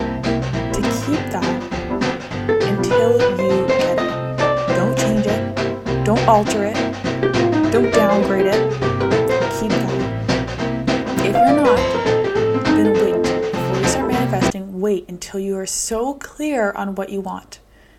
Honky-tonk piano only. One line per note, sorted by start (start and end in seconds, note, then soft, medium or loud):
0.71 1.10 G3 medium
0.71 1.10 A#3 medium
0.71 1.10 C4 medium
0.71 1.10 E4 medium
1.40 1.58 G3 medium
1.40 1.58 B3 medium
1.40 1.58 D4 medium
1.40 1.59 F4 medium
1.90 2.00 G3 medium
1.90 2.00 B3 medium
1.90 2.00 D4 medium
1.90 2.00 E4 medium
2.77 2.88 G3 medium
2.77 2.88 B3 medium
2.77 2.89 D4 medium
2.77 2.89 F4 medium
3.96 4.07 A3 medium
3.96 4.07 C4 medium
3.96 4.07 D#4 medium
3.96 4.08 F4 medium
5.55 5.72 A#3 medium
5.55 5.73 C4 medium
5.55 5.73 E4 medium
5.55 5.73 G4 medium
5.85 6.02 A#3 medium
5.85 6.02 C4 medium
5.85 6.03 E4 medium
5.85 6.03 G4 medium
8.11 8.49 G3 medium
8.11 8.49 A#3 medium
8.11 8.49 C4 medium
8.11 8.50 E4 medium
8.11 8.50 G4 medium
8.99 9.38 G3 medium
8.99 9.38 A#3 medium
8.99 9.38 C4 medium
8.99 9.38 E4 medium
8.99 9.39 G4 medium
9.87 9.98 G3 medium
9.87 9.98 A#3 medium
9.87 9.98 C4 medium
9.87 9.98 E4 medium
9.87 9.98 G4 medium
11.05 11.15 G3 medium
11.05 11.16 A#3 medium
11.05 11.16 C4 medium
11.05 11.16 E4 medium
11.05 11.16 G4 medium
13.12 13.22 F3 medium
13.12 13.22 A3 medium
13.12 13.23 C4 medium
13.12 13.23 D#4 medium
13.12 13.23 F4 medium
14.00 14.11 G3 medium
14.00 14.11 A#3 medium
14.00 14.11 C4 medium
14.00 14.11 E4 medium
14.00 14.12 A4 medium
14.41 14.51 G3 medium
14.41 14.51 A#3 medium
14.41 14.51 C4 medium
14.41 14.51 E4 medium
14.41 14.51 G4 medium